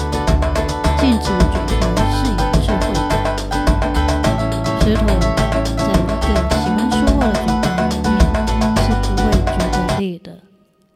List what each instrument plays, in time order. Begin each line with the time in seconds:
Already playing: upright bass D2, nylon-string guitar D3 A4, cavaquinho A4 B4 D5
0.12 nylon-string guitar B3 F#4 A4, cavaquinho A4 B4 D5, pandeiro, maracas, surdo
0.27 upright bass D2, nylon-string guitar D3, muted cavaquinho stroke, pandeiro, tamborim, maracas, surdo
0.42 cavaquinho A4 B4 D5, pandeiro, tamborim, maracas
0.55 nylon-string guitar B3 F#4 A4, cavaquinho D4 A4 B4 D5, pandeiro, tamborim, maracas
0.69 cavaquinho A4 B4 D5, pandeiro, maracas, surdo
0.84 upright bass D2, nylon-string guitar D3, cavaquinho D4 A4 B4 D5, pandeiro, tamborim, maracas, surdo
0.98 nylon-string guitar B3 F#4 A4, cavaquinho A4 B4 D5, pandeiro, tamborim, maracas
1.12 muted cavaquinho stroke, pandeiro
1.25 nylon-string guitar B3 F#4 A4, cavaquinho A4 B4 D5, pandeiro, maracas, surdo
1.40 upright bass D2, nylon-string guitar D3, pandeiro, tamborim, maracas, surdo
1.55 cavaquinho A4 B4 D5, pandeiro, tamborim, maracas
1.68 upright bass A1, nylon-string guitar B3 F#4 A4, cavaquinho D4 A4 B4 D5, pandeiro, maracas
1.82 cavaquinho A4 B4 D5, pandeiro, tamborim, maracas, surdo
1.97 upright bass G1, nylon-string guitar G3 B3 D4 A4, cavaquinho D4 A4 B4 G5, pandeiro, tamborim, maracas, surdo
2.11 cavaquinho A4 B4 G5, pandeiro, maracas
2.25 pandeiro, maracas
2.38 nylon-string guitar B3 D4 A4, cavaquinho A4 B4 G5, pandeiro, maracas, surdo
2.53 upright bass G1, nylon-string guitar D3, muted cavaquinho stroke, pandeiro, tamborim, maracas, surdo
2.68 nylon-string guitar B3 D4 A4, cavaquinho A4 B4 G5, pandeiro, tamborim, maracas
2.80 cavaquinho D4 A4 B4 G5, pandeiro, tamborim, maracas
2.94 cavaquinho A4 B4 G5, pandeiro, maracas, surdo
3.10 upright bass G1, nylon-string guitar G3 B3 D4 A4, cavaquinho D4 A4 B4 G5, pandeiro, tamborim, maracas, surdo
3.24 cavaquinho A4 B4 G5, pandeiro, tamborim, maracas
3.37 muted cavaquinho stroke, pandeiro, maracas
3.51 nylon-string guitar B3 D4 A4, cavaquinho A4 B4 G5, pandeiro, maracas, surdo
3.67 upright bass G1, nylon-string guitar D3, pandeiro, tamborim, maracas, surdo
3.81 nylon-string guitar B3 D4 A4, cavaquinho A4 B4 G5, pandeiro, tamborim, maracas
3.94 upright bass D2, cavaquinho D4 A4 B4 G5, pandeiro
4.08 cavaquinho A4 B4 G5, pandeiro, tamborim, maracas, surdo
4.23 upright bass A1, nylon-string guitar A2 G3 C#4 E4, cavaquinho G4 A4 C#5 E5, pandeiro, tamborim, maracas, surdo
4.38 nylon-string guitar G3 C#4 E4, cavaquinho A4 C#5 E5, pandeiro, maracas
4.52 pandeiro
4.64 nylon-string guitar G3 C#4 E4, cavaquinho A4 C#5 E5, pandeiro, maracas, surdo
4.80 upright bass A1, nylon-string guitar E3, muted cavaquinho stroke, pandeiro, tamborim, maracas, surdo
4.94 cavaquinho A4 C#5 E5, pandeiro, tamborim, maracas
5.08 nylon-string guitar G3 C#4 E4, cavaquinho G4 A4 C#5 E5, pandeiro, tamborim, surdo
5.21 cavaquinho A4 C#5 E5, pandeiro, maracas, surdo
5.37 upright bass A1, nylon-string guitar A2, cavaquinho G4 A4 C#5 E5, pandeiro, tamborim, maracas, surdo
5.52 nylon-string guitar G3 C#4 E4, cavaquinho A4 C#5 E5, pandeiro, tamborim, maracas
5.65 muted cavaquinho stroke, pandeiro, maracas
5.77 nylon-string guitar G3 C#4 E4, cavaquinho A4 C#5 E5, pandeiro, maracas, surdo
5.94 upright bass A1, nylon-string guitar E3, pandeiro, tamborim, maracas, surdo
6.08 cavaquinho A4 C#5 E5, pandeiro, tamborim, maracas
6.21 upright bass C#2, nylon-string guitar G3 C#4 E4, cavaquinho G4 A4 C#5 E5, pandeiro, maracas
6.34 cavaquinho A4 C#5 E5, pandeiro, tamborim, maracas, surdo
6.50 upright bass D2, nylon-string guitar D3 A3 B3 F#4, cavaquinho D4 A4 B4 F#5, pandeiro, tamborim, maracas, surdo
6.64 nylon-string guitar A3 B3 F#4, cavaquinho A4 B4 F#5, pandeiro, maracas
6.78 pandeiro
6.91 nylon-string guitar A3 B3 F#4, cavaquinho A4 B4 F#5, pandeiro, maracas, surdo
7.06 upright bass D2, nylon-string guitar A2, muted cavaquinho stroke, pandeiro, tamborim, maracas, surdo
7.21 cavaquinho A4 B4 F#5, pandeiro, tamborim, maracas
7.34 nylon-string guitar A3 B3 F#4, cavaquinho D4 A4 B4 F#5, pandeiro, tamborim, maracas, surdo
7.48 cavaquinho A4 B4 F#5, pandeiro, maracas, surdo
7.63 upright bass D2, nylon-string guitar D3, cavaquinho D4 A4 B4 F#5, pandeiro, tamborim, maracas, surdo
7.78 nylon-string guitar A3 B3 F#4, cavaquinho A4 B4 F#5, pandeiro, tamborim, maracas
7.91 muted cavaquinho stroke, pandeiro, maracas
8.04 nylon-string guitar A3 B3 F#4, cavaquinho A4 B4 F#5, pandeiro, maracas, surdo
8.20 upright bass D2, nylon-string guitar A2, pandeiro, tamborim, maracas, surdo
8.34 cavaquinho A4 B4 F#5, pandeiro, tamborim, maracas
8.47 upright bass A1, nylon-string guitar A3 B3 F#4, cavaquinho D4 A4 B4 F#5, pandeiro, maracas
8.61 cavaquinho A4 B4 F#5, pandeiro, tamborim, maracas, surdo
8.76 upright bass G1, nylon-string guitar G3 B3 D4 F#4, cavaquinho D4 G4 B4 F#5, pandeiro, tamborim, maracas, surdo
8.91 nylon-string guitar B3 D4 F#4, cavaquinho G4 B4 F#5, pandeiro, maracas
9.03 pandeiro, maracas
9.17 nylon-string guitar B3 D4 F#4, cavaquinho G4 B4 F#5, pandeiro, maracas, surdo
9.32 upright bass G1, nylon-string guitar D3, muted cavaquinho stroke, pandeiro, tamborim, maracas, surdo
9.47 cavaquinho G4 B4 F#5, pandeiro, tamborim, maracas
9.59 nylon-string guitar B3 D4 F#4, cavaquinho D4 G4 B4 F#5, pandeiro, tamborim, maracas, surdo
9.72 cavaquinho G4 B4 F#5, pandeiro, maracas, surdo
9.88 upright bass G1, nylon-string guitar G3, cavaquinho D4 G4 B4 F#5, pandeiro, tamborim, maracas, surdo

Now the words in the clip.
禁止嘴唇是有智慧的。舌头在一个喜欢说话的嘴巴里面是不会觉得累的，